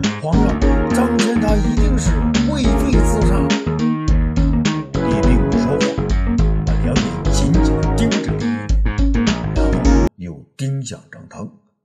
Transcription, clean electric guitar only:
0.33 0.44 A#3 medium
0.62 0.73 C#4 medium
0.91 1.02 A#3 medium
1.07 muted clean electric guitar stroke soft
1.36 1.44 G#3 medium
1.48 muted clean electric guitar stroke soft
1.65 1.73 A#3 medium
1.77 1.88 G#3 medium
2.06 muted clean electric guitar stroke soft
2.22 2.31 A#3 medium
2.35 2.46 A#3 medium
2.64 muted clean electric guitar stroke soft
2.80 2.89 C#4 medium
2.93 3.04 D#4 medium
3.22 muted clean electric guitar stroke soft
3.38 3.47 C#4 medium
3.51 muted clean electric guitar stroke soft
3.67 3.76 G#3 medium
3.79 3.91 A#3 medium
4.08 muted clean electric guitar stroke soft
4.37 4.48 C#4 medium
4.53 4.62 A#3 medium
4.95 5.06 C#4 medium
5.23 5.35 B3 medium
5.52 5.64 A#3 medium
5.69 muted clean electric guitar stroke soft
5.98 6.06 G#3 medium
6.11 muted clean electric guitar stroke soft
6.27 6.35 A#3 medium
6.39 6.50 G#3 medium
6.68 muted clean electric guitar stroke soft
6.84 6.93 B3 medium
6.97 7.08 B3 medium
7.26 muted clean electric guitar stroke soft
7.42 7.50 C#4 medium
7.55 7.66 D#4 medium
7.83 muted clean electric guitar stroke soft
8.00 8.08 C#4 medium
8.12 muted clean electric guitar stroke soft
8.28 8.37 G#3 medium
8.41 8.52 A#3 medium
8.70 muted clean electric guitar stroke soft
8.99 9.10 C#4 medium
9.15 9.24 A#3 medium
9.56 9.68 D#4 medium
9.85 9.96 C#4 medium

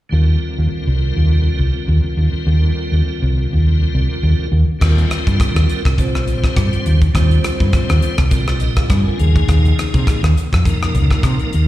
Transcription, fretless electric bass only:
0.12 0.36 D#2 medium
0.58 0.69 D#2 medium
0.72 muted fretless electric bass stroke soft
0.87 1.10 C2 medium
1.16 1.50 D#2 medium
1.59 1.72 C2 medium
1.88 2.01 D#2 medium
2.17 2.30 D#2 medium
2.33 muted fretless electric bass stroke soft
2.47 2.70 D#2 medium
2.92 3.02 D#2 medium
3.06 muted fretless electric bass stroke soft
3.22 3.45 C2 medium
3.53 3.85 D#2 medium
3.95 4.07 C2 medium
4.23 4.36 D#2 medium
4.39 muted fretless electric bass stroke soft
4.52 4.65 D#2 medium
4.68 muted fretless electric bass stroke soft
4.82 5.04 D#2 medium
5.27 5.37 G2 medium
5.55 5.66 D#2 medium
5.85 6.27 C2 medium
6.27 6.40 A#1 medium
6.56 6.69 G2 medium
6.73 muted fretless electric bass stroke soft
6.86 7.09 D#2 medium
7.15 7.38 D#2 medium
7.61 7.71 G2 medium
7.90 8.00 D#2 medium
8.18 8.62 C2 medium
8.62 8.75 A#1 medium
8.90 9.03 G2 medium
9.07 muted fretless electric bass stroke soft
9.20 9.43 D#2 medium
9.49 9.72 D#2 medium
9.94 10.04 C3 medium
10.23 10.33 D#2 medium
10.53 10.96 F2 medium
10.94 11.07 C#2 medium
11.24 11.37 C3 medium
11.40 muted fretless electric bass stroke soft
11.54 11.67 D#2 medium

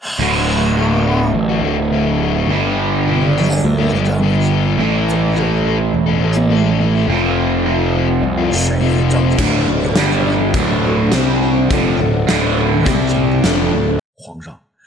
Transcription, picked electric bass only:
0.19 1.30 D1 medium
1.34 1.61 A1 medium
1.61 2.45 D1 medium
2.47 3.59 G1 medium
3.64 3.91 D2 medium
3.93 4.75 G1 medium
4.78 5.89 A1 medium
5.94 6.21 E1 medium
6.23 7.05 A1 medium
7.08 8.20 F1 medium
8.23 8.50 C2 medium
8.53 9.36 F1 medium
9.38 9.66 D1 medium
9.68 9.95 D1 medium
9.97 10.51 G1 medium
10.54 11.08 D1 medium
11.12 11.66 C2 medium
11.70 11.97 F1 medium
11.99 12.26 D1 medium
12.29 12.82 D1 medium
12.86 13.40 C2 medium
13.44 13.71 F1 medium
13.72 13.99 D1 medium

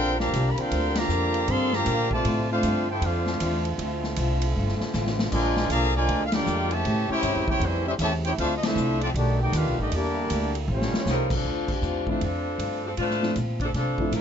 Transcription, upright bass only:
0.00 0.32 A#1 medium
0.33 0.56 C2 medium
0.58 muted upright bass stroke soft
0.71 1.08 D2 medium
1.09 1.46 F2 medium
1.48 1.85 G2 medium
1.86 2.24 A#2 loud
2.25 2.62 A2 loud
2.63 3.00 G2 loud
3.01 3.39 F2 loud
3.41 3.77 E2 medium
3.78 4.15 D2 medium
4.17 4.54 C2 medium
4.55 4.78 G1 loud
4.80 muted upright bass stroke soft
4.94 5.31 A1 loud
5.32 5.69 A#1 medium
5.70 6.07 C2 medium
6.08 6.45 D2 medium
6.46 6.84 F2 loud
6.85 7.07 A2 medium
7.10 muted upright bass stroke soft
7.23 7.37 G2 medium
7.36 7.47 E2 medium
7.48 7.59 C#2 medium
7.60 7.98 F2 loud
7.99 8.36 E2 loud
8.38 8.75 D2 loud
8.76 9.13 C2 loud
9.14 9.51 B1 loud
9.52 9.66 D#2 loud
9.66 9.79 B1 medium
9.79 9.90 A1 medium
9.92 10.28 E2 medium
10.31 10.67 D2 medium
10.68 10.90 A1 loud
10.93 muted upright bass stroke soft
11.06 11.43 C2 medium
11.44 11.81 D2 medium
11.82 12.19 E2 medium
12.21 12.58 F2 medium
12.58 12.96 G2 medium
12.98 13.34 A2 medium
13.36 13.73 A#2 medium
13.74 13.96 C3 medium
13.98 muted upright bass stroke soft
14.12 14.21 A2 medium

